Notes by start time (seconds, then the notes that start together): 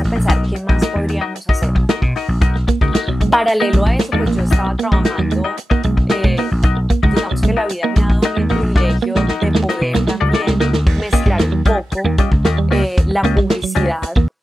0.01 A1, muted clean electric guitar stroke, snare, open hi-hat
0.16 A#1, muted clean electric guitar stroke
0.28 B1 D#4 F#4 A#4 D#5, kick, closed hi-hat
0.43 snare
0.55 muted clean electric guitar stroke, closed hi-hat
0.69 A#1 D#4 F#4 A#4 D#5, kick
0.81 D#4 F#4 A#4 D#5, snare, closed hi-hat
0.95 D#2
1.09 muted clean electric guitar stroke, closed hi-hat
1.21 D#4 F#4 A#4 D#5
1.35 muted clean electric guitar stroke, closed hi-hat
1.49 D#4 F#4 A#4 D#5, kick
1.62 B1, muted clean electric guitar stroke, closed hi-hat
1.75 muted clean electric guitar stroke, kick
1.89 D#4 F#4 A#4 D#5, snare, closed hi-hat
2.02 B2, muted clean electric guitar stroke, kick
2.16 D#4 F#4 A#4 D#5, snare, open hi-hat
2.28 A#1
2.41 B1 D#4 F#4 A#4 D#5, kick, closed hi-hat
2.55 muted clean electric guitar stroke, snare
2.67 A#3, muted clean electric guitar stroke, kick, closed hi-hat
2.81 C#2 G#3 D#4 F#4 A#4 D#5, kick
2.93 D#4 F#4 A#4 D#5, muted slap bass stroke, muted clean electric guitar stroke, snare, closed hi-hat
3.07 B1 F#3
3.20 G#3, muted clean electric guitar stroke, kick, closed hi-hat
3.33 D#4 F#4 A#4 D#5
3.47 muted clean electric guitar stroke, closed hi-hat
3.60 A#3 D#4 F#4 A#4 D#5
3.73 A#1 G#3, muted clean electric guitar stroke, kick, closed hi-hat
3.86 muted clean electric guitar stroke, kick
3.99 muted clean electric guitar stroke, snare, closed hi-hat
4.12 D#2 G#3 D#4 F#4 A#4 D#5
4.25 A1 A#3, snare, open hi-hat
4.38 A#1, muted clean electric guitar stroke
4.51 B1 D#4 F#4 A#4 D#5, kick, closed hi-hat
4.67 muted clean electric guitar stroke
4.79 A#3, muted clean electric guitar stroke, closed hi-hat
4.92 A#1 G#3 D#4 F#4 A#4 D#5, kick
5.05 D#4 F#4 A#4 D#5, muted slap bass stroke, muted clean electric guitar stroke, snare, closed hi-hat
5.18 D#2 F#3
5.31 G#3, muted clean electric guitar stroke, closed hi-hat
5.44 D#4 F#4 A#4 D#5
5.57 muted clean electric guitar stroke, closed hi-hat
5.70 A#3 D#4 F#4 A#4 D#5, kick
5.83 B1 G#3, muted clean electric guitar stroke, closed hi-hat
5.97 muted clean electric guitar stroke, kick
6.10 D#4 F#4 A#4 D#5, muted clean electric guitar stroke, snare, closed hi-hat
6.24 B2 G#3, muted clean electric guitar stroke, kick
6.37 A#3 D#4 F#4 A#4 D#5, snare, open hi-hat
6.52 A#1
6.62 B1 D#4 F#4 A#4 D#5, kick, closed hi-hat
6.77 muted clean electric guitar stroke
6.90 A#3, muted clean electric guitar stroke, kick, closed hi-hat
7.03 C#2 G#3 D#4 F#4 A#4 D#5, kick
7.15 D#4 F#4 A#4 D#5, muted clean electric guitar stroke, muted slap bass stroke, snare, closed hi-hat
7.31 B1 F#3
7.43 G#3, muted clean electric guitar stroke, kick, closed hi-hat
7.57 D#4 F#4 A#4 D#5
7.69 muted clean electric guitar stroke, closed hi-hat
7.83 A#3 D#4 F#4 A#4 D#5
7.96 A#1 G#3, muted clean electric guitar stroke, kick, closed hi-hat
8.10 muted clean electric guitar stroke, kick
8.22 D#4 F#4 A#4 D#5, muted clean electric guitar stroke, snare, closed hi-hat
8.37 D#2 G#3, muted clean electric guitar stroke
8.49 A1 A#3 D#4 F#4 A#4 D#5, snare, open hi-hat
8.63 A#1, muted clean electric guitar stroke
8.76 B1 D#4 F#4 A#4 D#5, kick, snare
8.89 muted clean electric guitar stroke, snare
9.02 A#3, muted clean electric guitar stroke
9.15 A#1 G#3 D#4 F#4 A#4 D#5, snare
9.28 D#4 F#4 A#4 D#5, muted clean electric guitar stroke, snare
9.42 D#2 F#3
9.55 G#3, muted clean electric guitar stroke, snare
9.69 D#4 F#4 A#4 D#5, snare
9.81 B2, muted clean electric guitar stroke
9.94 B1 A#3, muted clean electric guitar stroke, snare
10.07 G#3, snare
10.21 C#2 D#4 F#4 A#4 D#5
10.33 D#4 F#4 A#4 D#5, muted clean electric guitar stroke, snare
10.47 C2 G#3, muted clean electric guitar stroke, snare
10.60 C#2 A#3 D#4 F#4 A#4 D#5, snare
10.73 D2, snare
10.87 D#2, kick, crash
11.00 muted clean electric guitar stroke, snare
11.13 A#3 C#4 F4 G4 D#5, kick, closed hi-hat
11.26 G2 G3, kick
11.39 D#2, muted clean electric guitar stroke, snare, closed hi-hat
11.52 F#3
11.65 G3 C#4 F4 G4 D#5, kick, closed hi-hat
11.78 muted clean electric guitar stroke
11.92 muted clean electric guitar stroke, muted slap bass stroke, closed hi-hat
12.04 D#2 A#3
12.18 G3 C#4 F4 G4 D#5, kick, closed hi-hat
12.32 C#2, muted clean electric guitar stroke, kick
12.44 D#2 C#4 F4 G4 D#5, muted clean electric guitar stroke, snare, closed hi-hat
12.58 G3, muted clean electric guitar stroke
12.71 C#2 A#3 C#4 F4 G4 D#5, snare, open hi-hat
12.83 muted clean electric guitar stroke
12.98 D#2, kick, closed hi-hat
13.11 muted clean electric guitar stroke
13.23 C#2 A#3 C#4 F4 G4 D#5, closed hi-hat
13.37 G3, kick
13.50 muted clean electric guitar stroke, snare, closed hi-hat
13.62 F#3, muted slap bass stroke
13.75 C#2 G3 C#4 F4 G4 D#5, closed hi-hat
14.02 muted slap bass stroke, muted clean electric guitar stroke, closed hi-hat
14.16 D#2 A#3, kick